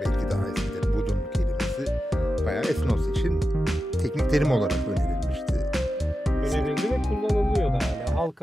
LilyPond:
<<
  \new Staff \with { instrumentName = "Soft synth lead" } { \time 4/4 \key c \minor \tempo 4 = 116 c''8 bes'4 bes'8 c''4 c''8 d''8 | c''8 bes'4 g'8 g'4. bes'8 | c''8 ees''4 f''8 ees''8 d''8 c''8 d''8 | ees''8 g''4 aes''8 g''8 f''8 ees''8 d''8 | }
  \new Staff \with { instrumentName = "Grand piano" } { \time 4/4 \key c \minor <bes d' g'>1 | <bes ees' g'>1 | <c' ees' g'>1 | <c' ees' g'>1 | }
  \new Staff \with { instrumentName = "Analog synth bass" } { \clef bass \time 4/4 \key c \minor g,,16 r16 g,16 r16 g,,16 r16 g,,16 r16 g,,16 r16 g,,16 r16 g,,16 r16 bes,,16 r16 | ees,16 r16 ees,16 r8 ees,16 ees,16 r8 ees,16 r16 ees16 ees,16 r16 f,16 r16 | c,16 r16 c16 r16 c,16 r16 c,16 r16 c,16 r16 c,16 r16 c,16 r16 ees,16 r16 | c,16 r16 c,16 r8 c,16 c,16 r8 c,16 r16 c16 c,16 r16 d,16 r16 | }
  \new DrumStaff \with { instrumentName = "Drums" } \drummode { \time 4/4 <hh bd>8 hh8 <hh sn>8 <hh bd>8 hh8 <hh bd>8 <hh sn>8 hh8 | <hh bd>8 hh8 <hh sn>8 <hh bd>8 <hh bd>8 <hh bd>8 <hh sn>8 hh8 | <hh bd>8 hh8 <hh sn>8 <hh bd>8 hh8 <hh bd>8 <hh sn>8 hh8 | <hh bd>8 hh8 <hh sn>8 hh8 <hh bd>8 <hh bd>8 <hh sn>8 hh8 | }
>>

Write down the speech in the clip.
Belki daha eskidir. Budun kelimesi bayağı esnos için teknik terim olarak önerilmişti. Önerildi ve kullanılıyor da hala. Halk